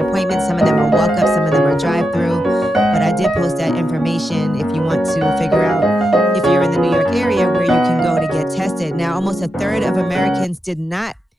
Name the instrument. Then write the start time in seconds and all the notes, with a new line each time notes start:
upright piano
0.00 A#3 C#4 F#4 A#4 C#5
0.17 C#5
0.29 C#2 A#4 C#5 F#5
0.61 A1 A2 F#4 A#4 D#5
0.78 F5
0.92 G#2 C4 G#4 C5 D#5
1.09 F5
1.22 G#3 C4 F#4 G#4 C5 D#5
1.52 C#3 F4 G#4 C#5
1.71 A#4
1.82 G#3 B3 F4 G#4 B4
2.01 C#5
2.13 F#2 A#3
2.30 B4
2.44 F#3 A#3 C#4 F#4 A#4 C#5
2.62 C#5
2.75 G#2 C4 C5 D#5 F#5
2.93 F5
3.05 D#3 G#3 C4
3.24 D#5
3.36 C#3 F4 G#4 C#5
3.67 B2 D#4
3.97 A#2 C#4
4.30 G#2 B3
4.59 F#2 A#3
4.77 B4
4.90 F#3 A#3 C#4 F#4 A#4 C#5
5.08 C#5
5.21 C#2 A#4 C#5 F#5
5.51 G1 G2 F#4 A#4 D#5
5.69 F5
5.82 G#2 C4 G#4 C5 D#5
6.01 F5
6.13 F#3 G#3 C4 G#4 C5 D#5
6.43 C#3 F4 G#4 C#5
6.61 A#4
6.75 F3 B3 C#4 F4 G#4 B4
6.92 C#5
7.05 F#2 A#3
7.23 B4
7.37 F#3 A#3 C#4 F#4 A#4 C#5
7.55 C#5
7.68 B2 D#4 B4 D#5 F#5
7.99 F#3 A#3 D#4 F5
8.17 D#5
8.29 C#3 F#4 A#4 C#5
8.61 F#3 A#3 C#4
8.91 C#3 F4
9.22 F3 G#3 C#4
9.54 F#1 F#2
9.71 B4
9.83 F#3 A#3 C#4 F#4 A#4 C#5
10.01 C#5
10.15 C#2 C#3 A#4 C#5 F#5